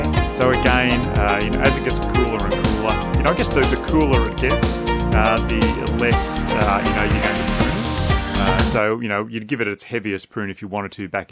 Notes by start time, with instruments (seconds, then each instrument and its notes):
Already playing: analog synth pad D#3 G3 A#3 G4
0.04 analog synth bass D#2, closed hi-hat
0.16 analog synth bass F1, analog polysynth F3 C4 D#4 G#4, analog synth pad G#3 C4 F4, violin section F4, kick, closed hi-hat
0.29 closed hi-hat
0.41 analog synth bass F1, closed hi-hat
0.53 analog synth bass F1, analog polysynth F3 C4 D#4 G#4, violin section G#4, closed hi-hat
0.66 analog synth bass C2, kick, snare, closed hi-hat
0.79 closed hi-hat
0.91 analog synth bass F1, violin section F4, closed hi-hat
1.03 analog synth bass F1, closed hi-hat
1.15 analog synth bass F1, kick, closed hi-hat
1.28 violin section G#4, closed hi-hat
1.40 analog synth bass F1, closed hi-hat
1.53 analog synth bass F1, closed hi-hat
1.65 analog synth bass G#1, violin section F4, kick, snare, closed hi-hat
1.78 closed hi-hat
1.90 analog synth bass G#1, closed hi-hat
2.02 analog synth bass G#1, closed hi-hat
2.15 analog synth bass F1, analog polysynth F3 C4 D#4 G#4, violin section G#4, analog synth pad D5, kick, closed hi-hat
2.27 closed hi-hat
2.39 analog synth bass F1, closed hi-hat
2.52 analog synth bass F1, analog polysynth F3 C4 D#4 A#4, violin section C5, closed hi-hat
2.64 analog synth bass F1, kick, snare, closed hi-hat
2.77 closed hi-hat
2.89 analog synth bass F1, violin section G#4, closed hi-hat
3.01 analog synth bass F1, closed hi-hat
3.14 analog synth bass C2, kick, closed hi-hat
3.26 violin section C5, closed hi-hat
3.39 analog synth bass F1, closed hi-hat
3.51 analog synth bass F1, snare, closed hi-hat
3.63 analog synth bass C2, violin section G#4, kick, snare, closed hi-hat
3.76 closed hi-hat
3.88 analog synth bass C2, closed hi-hat
4.01 analog synth bass C2, closed hi-hat
4.13 analog synth bass A#1, analog synth pad D3 F3 A#3 F4, analog polysynth F3 A#3 D4 A#4, violin section A#4, kick, closed hi-hat, riser
4.25 closed hi-hat
4.38 analog synth bass A#1, closed hi-hat
4.50 analog synth bass A#1, analog polysynth F3 A#3 D4 A#4, violin section D5, closed hi-hat
4.63 analog synth bass F2, kick, snare, closed hi-hat
4.75 closed hi-hat
4.87 analog synth bass A#1, violin section A#4, closed hi-hat
5.00 analog synth bass A#1, closed hi-hat
5.12 analog synth bass A#1, kick, closed hi-hat
5.24 violin section D5, closed hi-hat
5.37 analog synth bass A#1, closed hi-hat
5.49 analog synth bass A#1, closed hi-hat
5.62 analog synth bass D2, violin section A#4, kick, snare, closed hi-hat
5.74 closed hi-hat
5.87 analog synth bass D2, closed hi-hat
5.99 analog synth bass D2, closed hi-hat
6.11 analog synth bass D#1, analog synth pad D#3 G3 G4, analog polysynth G3 A#3 D#4 A#4, violin section G4, kick, closed hi-hat
6.24 closed hi-hat
6.36 analog synth bass D#1, closed hi-hat
6.48 analog synth bass D#1, analog polysynth G3 A#3 D#4 C5, violin section A#4, closed hi-hat
6.61 analog synth bass D#1, kick, snare, closed hi-hat
6.74 closed hi-hat
6.86 analog synth bass D#1, violin section G4, closed hi-hat
6.98 analog synth bass D#1, closed hi-hat
7.10 analog synth bass A#1, kick, closed hi-hat
7.23 violin section F4, closed hi-hat
7.35 analog synth bass D#1, closed hi-hat
7.48 analog synth bass D#1, snare, closed hi-hat
7.60 analog synth bass D#1, violin section D#4, kick, snare, closed hi-hat, high tom
7.73 closed hi-hat, high tom
7.85 analog synth bass D#2, closed hi-hat
7.97 analog synth bass D#1, closed hi-hat, mid tom
8.10 analog synth bass G1, analog synth pad D3 G3 A#3 G4, analog polysynth G3 A#3 D4 A#4, violin section G4, kick, closed hi-hat, crash, tambourine
8.22 closed hi-hat, tambourine
8.35 analog synth bass G1, clap, open hi-hat, tambourine
8.47 analog synth bass G1, analog polysynth G3 A#3 D4 A#4, violin section A#4, closed hi-hat, high tom, tambourine
8.59 analog synth bass D2, kick, snare, clap, closed hi-hat, tambourine
8.72 closed hi-hat, high tom, tambourine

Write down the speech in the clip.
yeah. So again, uh, you know, as it gets cooler and cooler, you know, I guess the the cooler it gets, uh, the less uh, you know you're going to prune it. Uh, so you know you'd give it its heaviest prune if you wanted to back